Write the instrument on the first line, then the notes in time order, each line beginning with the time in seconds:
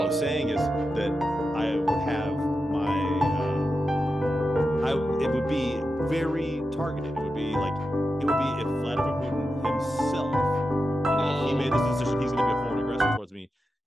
grand piano
Already playing: F3 D4 A#4 D5 D#5
0.08 D4 A#4
0.26 F2
0.42 D4 A#4
0.56 D2 F5
0.74 D4 A#4
0.91 F3
1.06 D4 A#4
1.21 A#5
1.39 D4 A#4
1.56 D3
1.73 D4 A#4
1.88 F#1 A5
2.06 D4 A4
2.23 D3
2.38 D4 A4
2.71 D4 A4
2.87 F#2 B5
3.04 D4 A4
3.21 G1 A5
3.39 B3 G4
3.54 D3
3.72 B3 G4
3.88 G5
4.07 B3 G4
4.22 D2 B4
4.40 B3 G4
4.56 D#2 A#4
4.74 A#3 G4
4.91 G3
5.08 A#3 G4
5.24 D#2 C5
5.44 C#4 G4
5.62 A#3
5.81 C#4 G4
5.99 D2 B4
6.20 D4 G4
6.40 B3
6.59 D4 G4
6.78 D2
6.97 D4 F#4
7.16 A3 A4 A5
7.36 D4 F#4
7.53 G1 B4 G5 B5
7.92 B3 D4 G4
8.28 E5 B5 E6
8.64 B3 D4 G4
8.97 F#1 D5 A5 D6
9.32 C4 D4 A4
9.65 C5 A5 C6
9.99 C4 D4 A4 A5
10.33 G1 B4 G5 B5
10.70 B3 D4 G4
11.05 E5 B5 E6
11.40 B3 D4 G4
11.71 B1 D5 B5 D6
12.05 B3 D4 G4
12.37 B4 G5 B5
12.70 B3 D4 G4
13.00 A1 F#5 C6 F#6